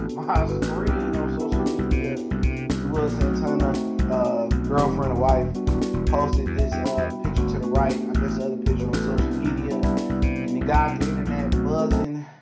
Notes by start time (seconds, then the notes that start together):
Already playing: B3 D4 F#4 G4 A4
0.09 closed hi-hat
0.23 closed hi-hat
0.35 G1 E4 A4, kick, closed hi-hat
0.49 F#4 B4, closed hi-hat
0.61 A1, snare
0.74 D4 G4, closed hi-hat
0.87 C2 B3 D4 E4 G4, kick, closed hi-hat
1.00 closed hi-hat
1.13 C2, closed hi-hat
1.39 B3 D4 E4 A4, closed hi-hat
1.52 C2 B3 D4 E4 F#4, kick, closed hi-hat
1.59 G4
1.66 snare
1.78 C2
1.91 C3, kick, closed hi-hat
2.04 closed hi-hat
2.17 closed hi-hat
2.30 C2, closed hi-hat
2.43 C3, kick, closed hi-hat
2.56 closed hi-hat
2.69 C2, snare
2.94 A#1, closed hi-hat
3.07 snare, closed hi-hat
3.21 B1 A3 C4 D#4 F#4, kick, closed hi-hat
3.34 closed hi-hat
3.47 A3 C4 D#4 F#4, closed hi-hat
3.60 B1 A3 C4 D#4 F#4, kick, closed hi-hat
3.74 snare
3.87 closed hi-hat
3.99 C2, kick, closed hi-hat
4.12 closed hi-hat
4.25 closed hi-hat
4.51 B1, kick, closed hi-hat
4.64 closed hi-hat
4.77 F1 G#3 C4 D#4 G4, snare
4.90 closed hi-hat
5.02 D#1, closed hi-hat
5.16 closed hi-hat
5.29 E1 G3 B3 D4 F#4, kick, closed hi-hat
5.41 closed hi-hat
5.54 G3 B3 D4 F#4, closed hi-hat
5.67 E1 G3 B3 D4 E4, kick, snare, closed hi-hat
5.74 F#4
5.82 snare
5.93 E1, closed hi-hat
6.07 E2, kick, closed hi-hat
6.20 closed hi-hat
6.33 kick, closed hi-hat
6.46 E2, closed hi-hat
6.58 E5, kick, closed hi-hat
6.72 E2 G5, closed hi-hat
6.85 B5, snare
6.97 E2, closed hi-hat
7.10 closed hi-hat
7.24 F#1, closed hi-hat
7.36 G1 A3 B3 D4 F#4, kick, closed hi-hat
7.49 closed hi-hat
7.62 A3 B3 D4 F#4, closed hi-hat
7.75 G1 A3 B3 D4 G4, kick, closed hi-hat
7.89 snare
8.14 A1, kick, closed hi-hat
8.28 closed hi-hat
8.40 closed hi-hat
8.66 G1, kick, closed hi-hat
8.80 F#4 B4, closed hi-hat
8.93 A1 E4 A4, snare
9.06 D4 G4
9.18 C2 G3 B3 D4 E4, kick, closed hi-hat
9.31 snare, closed hi-hat
9.45 C2, closed hi-hat
9.57 closed hi-hat
9.70 G3 B3 D4 E4, closed hi-hat
9.83 C2 G3 B3 D4 E4, kick, snare, closed hi-hat
9.97 snare
10.09 C2, closed hi-hat
10.22 C3, kick, closed hi-hat
10.36 closed hi-hat
10.48 closed hi-hat
10.61 C2
10.74 C3, kick, closed hi-hat
10.88 closed hi-hat
11.00 C2, snare
11.26 A#1, closed hi-hat
11.39 closed hi-hat
11.52 B1 A3 C4 D#4 F#4, kick, closed hi-hat
11.78 A3 C4 D#4 A4, closed hi-hat
11.91 B1 A3 C4 D#4 A4, kick, snare, closed hi-hat